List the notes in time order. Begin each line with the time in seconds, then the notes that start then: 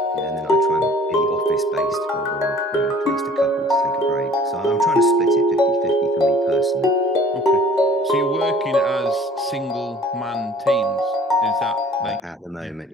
Already playing: F#4 D#5 F#5
0.18 A#4
0.50 G4 A#5
0.82 A#4 D#5
1.14 G#4 C6
1.46 G#4
1.77 D#5 C#6
1.94 D#6
2.09 G#5 F6
2.25 F#6
2.41 D#5 G#6
2.58 F#6
2.74 G#4 F6
2.90 D#6
3.06 C#4 C#6
3.38 C#5
3.70 F5 A#5
4.01 G#4
4.33 F5 G#5
4.64 G#4
4.80 A#5
4.96 F4 G#5
5.27 G#4
5.58 C#5 G#5
5.89 G#4
6.21 C#5 F5
6.52 G#4
6.84 F#4 F#5
7.15 A#4 D#5
7.46 G4 A#5
7.78 C#5 D#5
8.10 G#4 C6
8.41 D#5 G#5
8.74 C#5 C#6
9.06 F5
9.38 G#5
9.70 F5
10.03 G#5
10.35 F5
10.67 C#5 C#6
10.83 F5
10.99 F#5
11.14 F5
11.30 F#5 A#5
11.46 F5
11.61 G#5
11.78 F5
11.93 G#5
12.09 F5